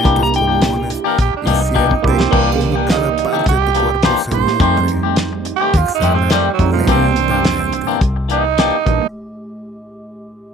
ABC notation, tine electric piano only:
X:1
M:4/4
L:1/8
Q:"Swing 16ths" 1/4=106
K:Cmix
V:1 name="Tine electric piano"
[B,DEG]4 z3 [B,DEG] | [E,B,Gd]4 z3 [B,DEG] | [G,A,C_E]4 z3 [G,A,CE] | [E,G,B,D]4 z3 [E,G,B,D] |]